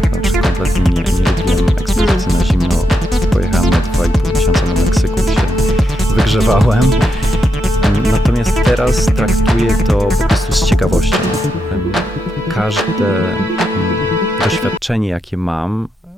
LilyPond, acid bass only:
\new Staff \with { instrumentName = "Acid bass" } { \clef bass \time 4/4 \key d \dorian \tempo 4 = 146 e16 r16 g16 f'16 f16 r16 d16 f16 d16 e16 g16 r8 e16 b16 f16 | e16 r16 g16 f'16 f16 r16 d16 f16 d16 e16 g16 r8 e16 b16 f16 | e16 r16 g16 f'16 f16 r16 d16 f16 d16 e16 d16 r8 f16 e16 f16 | d16 r16 fis16 e'16 e16 r16 cis16 e16 cis16 d16 fis16 r8 d16 a16 e16 |
d16 r16 fis16 e'16 e16 r16 cis16 e16 cis16 d16 fis16 r8 d16 a16 e16 | d16 r16 fis16 e'16 e16 r16 cis16 e16 cis16 d16 fis16 r8 d16 a16 e16 | d16 r16 fis16 e'16 e16 r16 cis16 e16 cis16 d16 e16 r16 fis16 fis16 d16 d16 | e16 r16 g16 f'16 f16 r16 d16 f16 d16 e16 g16 r8 e16 b16 f16 |
e16 r16 g16 f'16 f16 r16 d16 f16 d16 e16 g16 r8 e16 b16 f16 | }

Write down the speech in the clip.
Znaczy kompletnie nie, nie lubiłem ekspozycji Mm. na zimno. Pojechałem na dwa i pół miesiąca do Meksyku i się wygrzewałem. Em, Natomiast teraz traktuję to po prostu z ciekawością. Każde mm, doświadczenie, jakie mam,